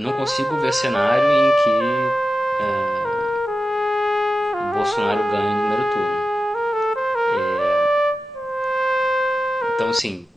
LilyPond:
\new Staff \with { instrumentName = "Trumpet" } { \time 4/4 \key c \minor \tempo 4 = 72 aes'16 c''16 bes'16 c''16 d''4 c''4. bes'8 | aes'4~ aes'16 f'16 g'16 bes'16 aes'4.~ aes'16 bes'16 | a'16 c''16 bes'16 c''16 d''8. r16 c''4. bes'8 | }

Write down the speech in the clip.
não consigo ver cenário em que uh, o Bolsonaro ganha no primeiro turno. É, então, assim,